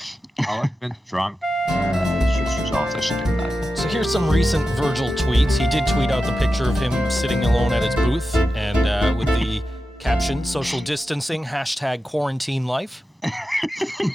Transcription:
1.43 F5
1.68 F1 F3 A3 C4 E4 F4 A4 C5 E5, pandeiro, shaker, surdo
1.82 A4 C5 E5, pandeiro, shaker
1.93 E5, muted cavaquinho stroke, pandeiro
2.05 A3 C4 E4 A4 C5 E5, pandeiro, shaker
2.20 C2 C3, pandeiro, shaker, surdo
2.34 A3 C4 E4 A4 C5 E5, pandeiro, shaker
2.45 F4 A4 C5 E5, pandeiro
2.57 A1 A3 D4 F4 A4 C5 E5, pandeiro, shaker
2.72 A#1 A#2 A#4 C5 D5 F5 A5, pandeiro, shaker, surdo
2.86 D5 F5 A5, pandeiro, shaker
2.97 muted cavaquinho stroke, pandeiro
3.09 A#1 A3 D4 F4 D5 F5 A5, pandeiro, shaker
3.25 A#1 F3 A#4, pandeiro, shaker, surdo
3.39 D4 F4 D5 F5 A5, pandeiro, shaker
3.50 pandeiro, shaker
3.62 B1 D5 F5 A5, pandeiro, shaker
3.77 C2 C3 A#3 F4 G4 A4 A#4 C5 F5, pandeiro, shaker, surdo
3.91 A#3 F4 G4 A#4 C5 F5, pandeiro, shaker
4.02 G4, muted cavaquinho stroke, pandeiro
4.14 A#4 C5 F5, pandeiro, shaker
4.29 G2 G3 A#3 F4 G4 A#4, pandeiro, shaker, surdo
4.43 A#4 C5 F5, pandeiro, shaker
4.54 F4 A4 A#4 C5 F5, pandeiro, shaker, surdo
4.66 G2 A#4 C5 F5, pandeiro, shaker
4.82 C2 C3 A3 F4 G4 A4 C5 F5 A5, pandeiro, shaker, surdo
4.95 C5 F5 A5, pandeiro, shaker
5.07 A3 F4 G4, muted cavaquinho stroke, pandeiro
5.18 C2 C5 F5 A5, pandeiro, shaker
5.34 C2 C3 A3 F4 G4, pandeiro, shaker, surdo
5.47 A3 F4 G4 C5 F5 A5, pandeiro, shaker
5.59 A3 F4 G4 F5, pandeiro
5.71 C3 C5 F5 A5, pandeiro, shaker
5.86 A#1 A#2 G3 D4 F4 A#4 D5 G5, pandeiro, shaker, surdo
6.00 A#4 D5 G5, pandeiro, shaker
6.11 E5, muted cavaquinho stroke, pandeiro
6.23 G3 D4 F4 A#4 D5 G5, pandeiro, shaker
6.39 F2 F3, pandeiro, shaker, surdo
6.52 A#4 D5 G5, pandeiro, shaker
6.63 G3 D4 F4 A#4 D5 G5, pandeiro, surdo
6.75 A#1 A#4 D5 G5, pandeiro, shaker
6.90 C2 C3 G3 A#3 E4 A#4 C5 E5, pandeiro, shaker, surdo
7.05 A#4 C5 E5, pandeiro, shaker
7.16 muted cavaquinho stroke, pandeiro
7.28 C2 G3 A#3 E4 A#4 C5 E5, pandeiro, shaker
7.44 C2 G2 A#4, pandeiro, shaker, surdo
7.58 G3 A#3 E4 A#4 C5 E5, pandeiro, shaker
7.69 C5, pandeiro
7.81 C3 A#4 C5 E5, pandeiro, shaker
7.96 F2 C4 E4 F4 A4 C5 E5 F5, surdo
8.33 F2 C4 E4 F4 A4 C5 E5 F5, surdo
8.74 F2 C4 E4 F4 A4 C5 E5 F5, surdo
9.01 F2 C4 E4 F4 A4 C5 E5 F5, surdo
9.26 F2 C4 E4 F4 A4 C5 E5 F5, surdo
10.05 F1 F3 C4 E4 F4 A4 C5 E5 F5, surdo

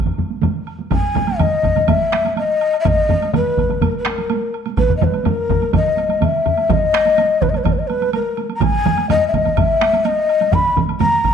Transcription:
0.06 taiko low-mid, taiko mid
0.18 taiko low-mid, taiko mid, taiko high
0.30 taiko high
0.42 taiko low-mid, taiko mid, taiko high, high woodblock
0.67 high woodblock
0.79 taiko high
0.91 G#5, taiko, taiko low-mid, taiko mid, taiko high, high woodblock
1.15 taiko low-mid, taiko mid, taiko high, high woodblock
1.27 taiko high, high woodblock
1.39 D#5, taiko low-mid, taiko mid, taiko high, high woodblock
1.63 taiko, taiko low-mid, taiko mid, taiko high, high woodblock
1.76 taiko low-mid, taiko mid, taiko high, high woodblock
1.88 E5, taiko, taiko low-mid, taiko mid, taiko high, high woodblock
2.12 taiko rim, taiko high, high woodblock
2.25 taiko high, high woodblock
2.36 D#5, taiko high, high woodblock
2.61 high woodblock
2.73 high woodblock
2.80 E5
2.85 D#5, taiko, taiko low-mid, taiko mid, taiko high, high woodblock
3.09 taiko low-mid, taiko mid, taiko high, high woodblock
3.22 taiko high, high woodblock
3.34 B4, taiko low-mid, taiko mid, taiko high, high woodblock
3.57 taiko, taiko low-mid, taiko mid, taiko high, high woodblock
3.70 taiko low-mid, taiko mid, taiko high, high woodblock
3.81 A#4, taiko, taiko low-mid, taiko mid, taiko high, high woodblock
3.98 B4
4.05 A#4, taiko rim, taiko high, high woodblock
4.18 taiko high, high woodblock
4.30 taiko high, high woodblock
4.54 high woodblock
4.66 taiko high, high woodblock
4.77 B4, taiko, taiko low-mid, taiko mid, taiko high, high woodblock
4.89 taiko low-mid, taiko mid
4.97 D#5
5.01 B4, taiko low-mid, taiko mid, taiko high, high woodblock
5.13 taiko high, high woodblock
5.25 A#4, taiko low-mid, taiko mid, taiko high, high woodblock
5.49 taiko, taiko low-mid, taiko mid, taiko high, high woodblock
5.61 taiko high, high woodblock
5.73 D#5, taiko, taiko low-mid, taiko mid, taiko high, high woodblock
5.97 taiko high, high woodblock
6.09 taiko high, high woodblock
6.21 E5, taiko low-mid, taiko mid, taiko high, high woodblock
6.46 taiko low-mid, taiko mid, high woodblock
6.57 taiko high, high woodblock
6.69 D#5, taiko, taiko low-mid, taiko mid, taiko high, high woodblock
6.93 taiko rim, taiko high, high woodblock
7.05 taiko high, high woodblock
7.18 taiko high, high woodblock
7.41 B4, taiko, taiko low-mid, taiko mid, high woodblock
7.49 D#5
7.54 B4, taiko high, high woodblock
7.64 D#5, taiko, taiko low-mid, taiko mid, taiko high, high woodblock
7.72 B4
7.78 D#5
7.87 B4, taiko high, high woodblock
8.02 taiko high, high woodblock
8.13 A#4, taiko high, high woodblock
8.37 taiko high, high woodblock
8.49 taiko high, high woodblock
8.55 A#5
8.61 G#5, taiko, taiko low-mid, taiko mid, taiko high, high woodblock
8.85 taiko low-mid, taiko mid, taiko high, high woodblock
8.98 taiko high, high woodblock
9.09 D#5, taiko low-mid, taiko mid, taiko high, high woodblock
9.27 E5
9.34 D#5, taiko, taiko low-mid, taiko mid, taiko high, high woodblock
9.45 taiko low-mid, taiko mid, taiko high, high woodblock
9.57 E5, taiko, taiko low-mid, taiko mid, taiko high, high woodblock
9.81 taiko rim, taiko high, high woodblock
9.93 taiko high, high woodblock
10.05 D#5, taiko high, high woodblock
10.29 high woodblock
10.41 taiko high, high woodblock
10.52 B5, taiko, taiko low-mid, taiko mid, taiko high, high woodblock
10.76 taiko low-mid, taiko mid, taiko high, high woodblock
10.88 taiko high, high woodblock
11.00 A#5, taiko low-mid, taiko mid, taiko high, high woodblock
11.24 taiko, taiko low-mid, taiko mid, taiko high, high woodblock

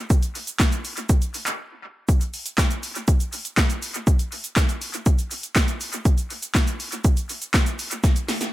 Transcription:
0.10 kick, closed hi-hat, shaker
0.23 closed hi-hat, shaker
0.35 open hi-hat, shaker
0.47 closed hi-hat, shaker
0.60 kick, snare, clap, closed hi-hat, shaker
0.72 closed hi-hat, shaker
0.85 open hi-hat, shaker
0.97 closed hi-hat, shaker
1.09 kick, closed hi-hat, shaker
1.22 closed hi-hat, shaker
1.34 open hi-hat, shaker
1.46 clap, closed hi-hat, shaker
2.09 kick, closed hi-hat, shaker
2.21 closed hi-hat, shaker
2.34 open hi-hat, shaker
2.46 closed hi-hat, shaker
2.58 kick, snare, clap, closed hi-hat, shaker
2.71 closed hi-hat, shaker
2.83 open hi-hat, shaker
2.95 closed hi-hat, shaker
3.08 kick, closed hi-hat, shaker
3.20 closed hi-hat, shaker
3.33 open hi-hat, shaker
3.45 closed hi-hat, shaker
3.57 kick, snare, clap, closed hi-hat, shaker
3.70 closed hi-hat, shaker
3.82 open hi-hat, shaker
3.94 closed hi-hat, shaker
4.07 kick, closed hi-hat, shaker
4.19 closed hi-hat, shaker
4.32 open hi-hat, shaker
4.44 closed hi-hat, shaker
4.56 kick, snare, clap, closed hi-hat, shaker
4.69 closed hi-hat, shaker
4.82 open hi-hat, shaker
4.94 closed hi-hat, shaker
5.06 kick, closed hi-hat, shaker
5.18 closed hi-hat, shaker
5.31 open hi-hat, shaker
5.43 closed hi-hat, shaker
5.56 kick, snare, clap, closed hi-hat, shaker
5.68 closed hi-hat, shaker
5.80 open hi-hat, shaker
5.93 closed hi-hat, shaker
6.05 kick, closed hi-hat, shaker
6.18 closed hi-hat, shaker
6.30 open hi-hat, shaker
6.42 closed hi-hat, shaker
6.55 kick, snare, clap, closed hi-hat, shaker
6.67 closed hi-hat, shaker
6.80 open hi-hat, shaker
6.92 closed hi-hat, shaker
7.04 kick, closed hi-hat, shaker
7.17 closed hi-hat, shaker
7.29 open hi-hat, shaker
7.42 closed hi-hat, shaker
7.54 kick, snare, clap, closed hi-hat, shaker
7.66 closed hi-hat, shaker
7.79 open hi-hat, shaker
7.91 closed hi-hat, shaker
8.04 kick, snare, closed hi-hat, shaker
8.16 closed hi-hat, shaker
8.28 snare, open hi-hat, shaker
8.41 snare, closed hi-hat, shaker

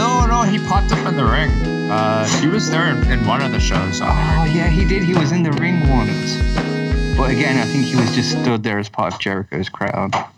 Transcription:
Already playing: E3 A3 C4 G4 C5
0.18 D#3 G#3 B3 G#5, kick, closed hi-hat
0.22 F#4 G#4
0.42 snare, closed hi-hat
0.58 closed hi-hat
0.76 kick
0.90 D#3 A3 B3 D#4, snare, clap, closed hi-hat
0.95 C#4 G4
1.03 G#4
1.27 A4, kick, closed hi-hat
1.48 kick, closed hi-hat
1.61 E3 B3 D#4 G#4, closed hi-hat
1.66 G#4
1.98 closed hi-hat
2.30 D#3 B3 C#4, snare, clap, closed hi-hat
2.34 F4
2.67 D#3 B3 C#4, open hi-hat
2.72 F4
3.01 E3 G#3 B3 F#4, kick, closed hi-hat
3.07 F#4
3.24 snare, closed hi-hat
3.40 B4, closed hi-hat
3.58 kick
3.74 snare, clap, closed hi-hat
4.09 kick, closed hi-hat
4.31 kick, closed hi-hat
4.43 C#3 G#3 B3, closed hi-hat
4.49 D#4
4.66 kick
4.80 kick, closed hi-hat
5.14 C3 G3 A3, snare, clap, closed hi-hat
5.19 E4
5.49 C3 G3 A3 D#4, closed hi-hat
5.54 B3
5.85 D#3 G#3 B3, kick, closed hi-hat
5.90 F#4
6.06 snare, closed hi-hat
6.22 closed hi-hat
6.41 kick
6.55 D#3 A3 B3, snare, clap, closed hi-hat
6.60 C#4 G4
6.68 G#4
6.91 G#4, kick, closed hi-hat
7.13 kick, closed hi-hat
7.25 E3 B3 D#4
7.29 G#4, closed hi-hat
7.63 closed hi-hat
7.96 D#3 B3 C#4, snare, clap, closed hi-hat
8.01 F4
8.30 D#3 B3 C#4
8.35 D#4, open hi-hat

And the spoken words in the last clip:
No, no, he popped up in the ring. Uh, he was there in, in one of the shows on the Oh ring. yeah, he did. He was in the ring once. But again, I think he was just stood there as part of Jericho's crowd.